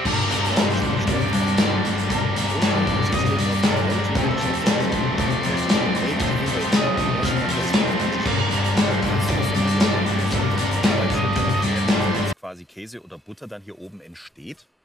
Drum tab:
CC |x---------------|----------------|----------------|----------------|
HH |--xxxxx-xxxxx-xx|x-xxx-x-xxxxxxx-|x-xxxxx-xxxxx-xx|x-xxx-x-xxxxxxx-|
SD |----oo------o---|----oo------o---|----oo------o---|----o-------o---|
BD |o-----o-o-------|o-----o-o-------|o-----o-o-------|o-----o-o-------|

CC |x---------------|----------------|
HH |--xxxxx-xxxxx-xx|x-xxx-x-xxxxxxx-|
SD |----o-------o---|----oo------o---|
BD |o-----o-o-------|o-----o-o-------|